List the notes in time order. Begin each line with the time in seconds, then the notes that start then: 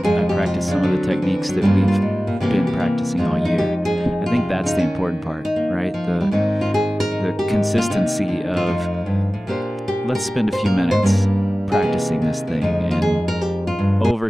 0.03 F2 F3 G#3 C4 G#4
0.29 G4
0.42 C3 F4
0.68 C#3 D4
0.83 D3 F#3 C4
1.11 C4
1.22 E3
1.49 F#3
1.62 G2 G3 A#3 C#4 F4
1.88 F4
2.02 G#2
2.27 A#2
2.40 C3 E3 A#3 C#4 G4
2.67 G4
2.80 A#3
3.18 F2 F3 G#3 D#4 F4
3.45 D#4
3.58 G4
3.85 G#4
3.98 D#4
4.26 F4
4.36 C3
4.63 C#3 D#4
4.77 D#3 C#4
5.45 D#4
5.56 A#3
5.94 F3
6.21 G3
6.31 G#2 D#3 C4 D#4
6.61 F4
6.74 G#4
7.00 A#4
7.11 D#4
7.39 G4
7.50 G#2
7.75 A#2 F4
7.90 C3 D#3 A#3 D#4
8.28 D3
8.54 D#3 F4
8.66 F2 F3 A3 D#4
9.06 G2
9.34 A2
9.47 A#2 A#3 D4 G4 C5
9.88 G4
10.15 A#4
10.26 G4
10.53 C5
10.64 A#2 A#4
10.91 G#2 C5
11.02 G2 G3 A#3 C#4 A#4
11.72 G#4
11.82 C3 E3 A#3 D#4
12.22 D#3
12.47 E3
12.61 F2 F3 G#3 D#4 F4
12.91 F4
13.02 G#4
13.28 A#4
13.41 G4
13.67 F4
13.79 G2
14.04 G#2 G#4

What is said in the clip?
I practiced some of the techniques that we've been practicing all year. I think that's the important part, right? The the consistency of let's spend a few minutes practicing this thing and over